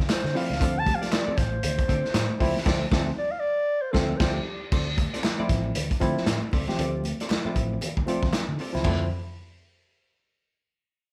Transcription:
0.00 muted hollow-body jazz guitar stroke, snare
0.09 C5, muted hollow-body jazz guitar stroke, snare, clap, closed hi-hat
0.24 D3, snare, high conga
0.34 F3 A3 C4 E4 F4 A4 D5 F5, open hi-hat
0.49 C#2, muted hollow-body jazz guitar stroke, snare, low conga
0.60 D2 F3 A3 C4 D4 F4 A4 D5, kick, closed hi-hat, muted conga
0.79 A5
0.86 F3 A3 C4 G4, muted hollow-body jazz guitar stroke, kick, closed hi-hat, muted conga, high conga
0.95 F5
1.02 C4 F4 A4 D5, snare, closed hi-hat
1.11 D5, snare, clap, closed hi-hat, muted conga, high conga
1.27 C4 F4 A4 D5, muted fingered electric bass stroke
1.37 A1 C5, muted hollow-body jazz guitar stroke, kick, snare, closed hi-hat, muted conga
1.52 muted hollow-body jazz guitar stroke, high conga
1.63 D2, muted hollow-body jazz guitar stroke, closed hi-hat, high conga, low conga
1.78 muted hollow-body jazz guitar stroke, kick, closed hi-hat
1.88 D3 C4 F4 A4 D5, kick, closed hi-hat, high conga
2.04 muted hollow-body jazz guitar stroke, snare
2.14 A2, muted hollow-body jazz guitar stroke, snare, clap, closed hi-hat, muted conga
2.29 high conga
2.40 C#2 F3 A3 C4 E4 F4 A4 D5, kick, open hi-hat
2.55 muted hollow-body jazz guitar stroke, snare, low conga
2.65 D2 F3 A3 C4 F4 A4 D5, kick, snare, crash
2.91 D2 F3 A3 C4 F4 A4 D5, kick, snare
3.18 D5
3.31 F5
3.40 D5
3.82 C5
3.92 D2 F3 A3 C4 F4 A4 D5, kick, snare
4.17 D2 F3 A3 C4 F4 A4 C5, kick, snare, crash
4.21 D5
4.33 G4
4.72 D2 C4 F4 A4 D5, kick, crash, muted conga
4.97 muted hollow-body jazz guitar stroke, kick, closed hi-hat, muted conga, high conga
5.14 C4 F4 A4 D5, snare, closed hi-hat
5.23 snare, clap, closed hi-hat, muted conga, high conga
5.38 F3 A3 C4 E4 F4 A4 D5, muted fingered electric bass stroke
5.49 A1, muted hollow-body jazz guitar stroke, kick, snare, closed hi-hat, muted conga
5.64 muted hollow-body jazz guitar stroke, high conga
5.75 D2, muted hollow-body jazz guitar stroke, closed hi-hat, muted conga, low conga
5.91 muted hollow-body jazz guitar stroke, kick, closed hi-hat
6.00 D3 F3 A3 C4 E4 F4 A4 D5, kick, closed hi-hat, muted conga, high conga
6.17 muted hollow-body jazz guitar stroke, snare
6.26 A2, muted hollow-body jazz guitar stroke, snare, clap, closed hi-hat
6.43 high conga
6.52 C#2 C4 F4 A4 D5, kick, open hi-hat, muted conga
6.67 F3 A3 C4 G4, muted hollow-body jazz guitar stroke, snare, low conga
6.78 D2 C4 F4 A4 D5, closed hi-hat
7.04 muted hollow-body jazz guitar stroke, closed hi-hat, muted conga, high conga
7.20 C4 F4 A4 D5, snare, closed hi-hat
7.30 snare, clap, closed hi-hat, high conga
7.44 F3 A3 C4 E4 F4 A4 D5, muted fingered electric bass stroke
7.55 A1, muted hollow-body jazz guitar stroke, kick, closed hi-hat, muted conga
7.70 muted hollow-body jazz guitar stroke, high conga
7.81 muted hollow-body jazz guitar stroke, closed hi-hat, low conga
7.97 D2, muted hollow-body jazz guitar stroke, kick
8.06 F3 A3 C4 F4 A4 D5, closed hi-hat, high conga
8.23 D2, muted hollow-body jazz guitar stroke, kick, snare
8.33 snare, clap, closed hi-hat, muted conga
8.49 D3, high conga
8.59 C4 F4 A4 D5, open hi-hat
8.73 C#2 F3 A3 C4 E4, snare, low conga
8.84 D2 F3 A3 C4 E4 F4 A4 D5, kick, clap, floor tom, crash, high conga

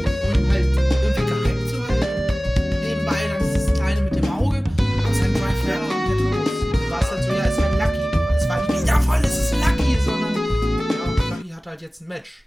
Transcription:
Already playing: F2 D#3 G#3 B3 C#4 F4
0.06 C#5, kick, open hi-hat
0.23 G2, snare
0.34 C2 D#3 G3 A#3 D4 F4 A#4, kick, closed hi-hat
0.50 kick, closed hi-hat
0.63 closed hi-hat
0.78 C5, closed hi-hat
0.90 snare, closed hi-hat
1.06 snare
1.17 A#2 D#3 G3 A#3 D4 G4 G#4, closed hi-hat
1.33 closed hi-hat
1.45 A#1 A#4, kick, closed hi-hat
1.60 closed hi-hat
1.74 closed hi-hat
1.89 A#1 D#3 G3 A#3 D4 G4 C5
2.01 D5, snare, closed hi-hat
2.17 D#2, closed hi-hat
2.28 C#5, kick, closed hi-hat
2.44 A#1, closed hi-hat
2.56 D#2 D#3 G3 B3 C#4 F#4, kick, closed hi-hat
2.71 kick, snare, closed hi-hat
2.84 closed hi-hat
2.99 closed hi-hat
3.11 snare, closed hi-hat
3.27 closed hi-hat
3.39 C#3 D#3 G3 B3 C#4 A4, open hi-hat
3.55 kick, closed hi-hat
3.68 C#2, kick, closed hi-hat
3.83 closed hi-hat
3.95 closed hi-hat
4.11 C#2 D#3 G3 B3 C#4 D#4
4.23 snare, closed hi-hat
4.38 G2, closed hi-hat
4.51 kick
4.66 D#2, floor tom
4.78 G#1 D#3 A#3 B3 C#4 F#4 B4, kick, crash
4.94 G#1
4.99 B4
5.05 D#3 A#3 B3 C#4 G#4 A#4, closed hi-hat
5.22 kick
5.34 B1, snare, closed hi-hat
5.50 kick, closed hi-hat
5.61 D#3 A#3 B3 C#4 D#4 A#4, closed hi-hat
5.90 F#4, closed hi-hat
6.06 G#1, closed hi-hat
6.18 D#3 A#3 B3 C#4 F#4, closed hi-hat
6.32 G#4, closed hi-hat
6.46 snare, closed hi-hat
6.61 G#2, closed hi-hat
6.74 A#1 A#4, kick, open hi-hat
6.89 closed hi-hat
7.01 C#5, muted upright bass stroke, kick, closed hi-hat
7.17 B1, closed hi-hat
7.30 C#3 D3 A3 B3 F#4 D5, closed hi-hat
7.45 muted upright bass stroke, kick, closed hi-hat
7.58 D2, snare, closed hi-hat
7.73 kick
7.85 kick, closed hi-hat
8.01 closed hi-hat
8.13 E2, kick, closed hi-hat
8.29 D2
8.41 B1, closed hi-hat
8.56 D2, snare, closed hi-hat
8.68 E3 G#3 B3 D4 F#4, snare, closed hi-hat
8.84 B1, closed hi-hat
8.96 kick, open hi-hat
9.24 A1 E3 A3 B3 C#4 F#4 C#5, kick, closed hi-hat
9.39 A1
9.51 E3 A3 B3 C#4 E4 B4, closed hi-hat
9.67 kick, snare
9.79 C#2, snare, closed hi-hat
9.94 kick, closed hi-hat
10.06 E3 A3 B3 C#4 F#4 B4, closed hi-hat
10.34 G#4, closed hi-hat
10.50 A1, closed hi-hat
10.62 E3 A3 B3 C#4 F#4, closed hi-hat
10.77 A4, closed hi-hat
10.90 snare, closed hi-hat
11.05 A2, closed hi-hat
11.17 A2 B4, kick, open hi-hat
11.33 snare, closed hi-hat

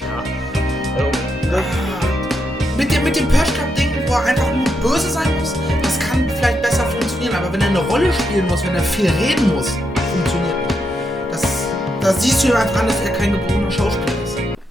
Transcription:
Already playing: C2 C3 G3 A#3 C4 D#4 A#4 D#5
0.10 muted clean electric guitar stroke
0.25 C2 C4 D#4 A#4, closed hi-hat
0.40 muted clean electric guitar stroke
0.54 C2 C3 G3 C4 D#4 G4 A#4 D#5, kick, closed hi-hat
0.69 muted clean electric guitar stroke, closed hi-hat
0.84 C2, muted clean electric guitar stroke, closed hi-hat
0.99 C4 D#4 A#4, kick
1.13 C2 C4 D#4 A#4 C5, snare, closed hi-hat, tambourine
1.28 muted clean electric guitar stroke, closed hi-hat
1.43 C2, muted clean electric guitar stroke, kick, closed hi-hat
1.57 C4 D#4 A#4
1.72 A#4, muted clean electric guitar stroke, kick, closed hi-hat
1.86 G#4, muted clean electric guitar stroke
2.01 C2 G3 C4 D#4 G4 A#4 C5, kick, closed hi-hat
2.16 muted clean electric guitar stroke
2.31 C2, snare, closed hi-hat, tambourine
2.45 muted clean electric guitar stroke
2.60 C2 C4 D#4 A#4, kick, open hi-hat
2.75 muted clean electric guitar stroke
2.89 D#2 C#3 D#3 G3 C#4 D#4 G4 G#4 A#4, kick, closed hi-hat
2.97 A#4
3.04 muted clean electric guitar stroke, closed hi-hat
3.19 D#2, muted clean electric guitar stroke, closed hi-hat
3.33 C#4 G4 A#4 D#5, kick
3.48 D#2 C#4 G4 A#4, snare, closed hi-hat, tambourine
3.63 muted clean electric guitar stroke
3.78 D#2, muted clean electric guitar stroke, kick, closed hi-hat
3.93 C#4 G4 A#4 C#5
4.07 C#5, muted clean electric guitar stroke, kick, closed hi-hat
4.22 muted clean electric guitar stroke
4.36 D#2 G3 C#4 D#4 G4 A#4, kick, closed hi-hat
4.52 A#4, muted clean electric guitar stroke
4.66 D#2, snare, closed hi-hat, tambourine
4.81 muted clean electric guitar stroke
4.95 D#2 C#4 G4 A#4, closed hi-hat
5.11 muted clean electric guitar stroke
5.25 D#2 D#3 G3 C#4 D#4 G4 A#4, kick, closed hi-hat
5.39 muted clean electric guitar stroke, closed hi-hat
5.54 D#2, muted clean electric guitar stroke, closed hi-hat
5.69 C#4 G4 A#4 D#5, kick
5.84 D#2 C#4 G4 A#4, snare, closed hi-hat, tambourine
5.99 muted clean electric guitar stroke
6.14 D#2, muted clean electric guitar stroke, kick, closed hi-hat
6.29 C#4 G4 A#4 C#5
6.43 C#5, muted clean electric guitar stroke, kick, closed hi-hat
6.58 muted clean electric guitar stroke
6.72 D#2 G3 C#4 D#4 G4 A#4 C5, kick, closed hi-hat
6.87 A#4, muted clean electric guitar stroke
7.01 D#2, snare, closed hi-hat, tambourine
7.17 muted clean electric guitar stroke
7.31 D#2 C#4 G4 A#4, closed hi-hat
7.46 muted clean electric guitar stroke
7.60 C#2 C#3 G#3 A#3 C#4 F4 A#4, kick, closed hi-hat
7.75 muted clean electric guitar stroke, closed hi-hat
7.90 C#2, muted clean electric guitar stroke, closed hi-hat
8.04 C#4 F4 A#4 D#5, kick
8.19 C#2 C#4 F4 A#4, snare, closed hi-hat, tambourine
8.34 muted clean electric guitar stroke
8.49 C#2, muted clean electric guitar stroke, kick, closed hi-hat
8.63 C#4 F4 A#4 C#5
8.78 C#4 F4 A#4 C5, kick, closed hi-hat
8.93 muted clean electric guitar stroke
9.07 C#2 G#3 C#4 F4 A#4, muted clean electric guitar stroke, kick, closed hi-hat
9.22 C#4 F4 A#4
9.37 C#2 A#4, snare, closed hi-hat, tambourine
9.52 muted clean electric guitar stroke
9.66 C#2 C#4 F4 A#4, closed hi-hat
9.81 muted clean electric guitar stroke
9.95 C#2 C#3 G#3 C#4 F4 A#4, kick, snare, crash
10.25 C#2 C#3 G#3 C#4 F4 A#4, kick, snare
10.69 C#2 C#3 G#3 C#4 F4 A#4, kick, snare
11.42 C#2 G#3 C#4 F4 A#4, kick, snare, crash
11.73 high tom
11.87 mid tom
12.02 mid tom
12.17 floor tom
12.30 A#1 A#2 C#3 G#3 A#3 C#4 F4 G#4 A#4 C#5, kick, closed hi-hat
12.46 muted clean electric guitar stroke, closed hi-hat
12.60 muted clean electric guitar stroke, closed hi-hat
12.75 G#3 C#4 F4 G#4 A#4, kick
12.90 A#1 C#4 G#4 A#4, snare, closed hi-hat
13.05 muted clean electric guitar stroke
13.19 A#1 A#4, muted clean electric guitar stroke, kick, closed hi-hat
13.33 C#4 G#4 A#4
13.48 A#1 C#4 G#4 A#4, kick, closed hi-hat
13.63 muted clean electric guitar stroke
13.77 A#1 G#3 C#4 F4 C5, muted clean electric guitar stroke, kick, closed hi-hat
13.92 C#4 G#4 A#4
14.07 A#1 G#4, snare, closed hi-hat
14.22 muted clean electric guitar stroke
14.37 A#1 C#4 G#4 A#4, closed hi-hat
14.51 muted clean electric guitar stroke

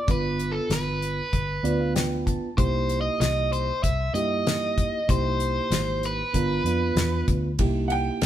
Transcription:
Already playing: D5
0.07 G1 B3 D4 F4 B4, kick, closed hi-hat
0.39 closed hi-hat
0.52 A4
0.70 G1 B4, snare, closed hi-hat
1.02 closed hi-hat
1.33 G1, kick, closed hi-hat
1.63 D2 B3 D4 F4 B4 D5, closed hi-hat
1.81 F5
1.95 G5, snare, closed hi-hat
2.26 A5, kick, closed hi-hat
2.57 C2 A#3 D#4 E4 G4 C5, kick, closed hi-hat
2.89 closed hi-hat
3.01 D#5
3.20 C2 D#5, snare, closed hi-hat
3.53 C5, closed hi-hat
3.83 C2 E5, kick, closed hi-hat
4.14 G2 A#3 D#4 E4 G4 D#5, closed hi-hat
4.47 snare, closed hi-hat
4.78 kick, closed hi-hat
5.08 C2 A#3 D#4 E4 G4 C5, kick, closed hi-hat
5.40 closed hi-hat
5.70 G#1, snare, closed hi-hat
6.03 B4, closed hi-hat
6.33 G1 B3 D4 F4 A#4, kick, closed hi-hat
6.64 F2 B3 D4 F4 B4, closed hi-hat
6.95 E2, snare, closed hi-hat
7.27 D2, kick, closed hi-hat
7.59 C2 A#3 D#4 E4 G4, kick, ride
7.88 F#5 G5, ride
8.21 C2, snare, ride

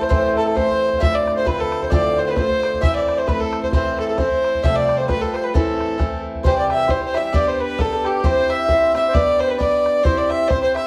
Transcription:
Already playing: A3 C4 E4
0.01 C5, bodhran
0.09 A2 E3 A3 C4 E4 C5, bodhran
0.35 A4, bodhran
0.44 A4
0.54 E3 A3 C4 E4 C5, bodhran
0.70 C5, bodhran
0.88 C5
0.93 bodhran
0.98 D2 A2 D3 A3 C4 F4 E5 F5, bodhran
1.12 D5
1.27 bodhran
1.35 C5
1.45 D3 A3 C4 F4 B4, bodhran
1.58 A4, bodhran
1.72 bodhran
1.82 C5, bodhran
1.90 D2 A2 D3 A3 C4 F4 D5, bodhran
2.16 C5
2.26 B4 C5
2.35 D3 A3 C4 F4 C5, bodhran
2.49 bodhran
2.63 D5, bodhran
2.73 bodhran
2.81 A2 E3 A3 C4 E4 E5, bodhran
2.94 D5
3.08 bodhran
3.17 C5
3.27 E3 A3 C4 E4 B4, bodhran
3.40 A4, bodhran
3.53 bodhran
3.63 C5, bodhran
3.72 A2 E3 A3 C4 E4 C5, bodhran
3.99 A4, bodhran
4.08 A4
4.18 E3 A3 C4 E4 C5, bodhran
4.31 bodhran
4.44 bodhran
4.54 bodhran
4.63 F2 C3 F3 G3 A3 F4 E5, bodhran
4.75 D5
4.89 bodhran
4.97 C5
5.08 F3 G3 A3 F4 B4, bodhran
5.21 A4, bodhran
5.34 C5, bodhran
5.44 B4
5.54 A2 E3 A3 C4 E4 A4, bodhran
5.80 bodhran
5.98 E3 A3 C4 E4, bodhran
6.12 bodhran
6.35 bodhran
6.43 C3 E3 G3 C4 G4 C5, bodhran
6.56 D5
6.70 E5, bodhran
6.78 E5
6.87 E3 G3 C4 C5, bodhran
6.91 G4
7.01 C5
7.05 C5
7.14 E3 G3 C4 G4 E5, bodhran
7.33 B3 D4 G4 B4 D5, bodhran
7.47 C5
7.59 B4
7.78 B3 D4 G4 A4 B4, bodhran
7.84 A4
7.93 A4
8.04 G4, bodhran
8.19 C5 D5
8.24 C4 E4 G4 C5, bodhran
8.50 E5, bodhran
8.68 C4 E4 G4 C5, bodhran
8.94 C4 E4 G4 C5 E5, bodhran
9.08 C5 D5
9.14 B3 D4 G4 B4 D5, bodhran
9.38 C5, bodhran
9.47 B4
9.51 B4
9.56 B3 D4 D5, bodhran
9.61 G4 B4
9.86 bodhran
10.03 C4 E4 G4 C5, bodhran
10.17 D5
10.27 E5, bodhran
10.46 C4 C5 D5
10.50 E4 G4 C5, bodhran
10.61 C5
10.75 E5, bodhran

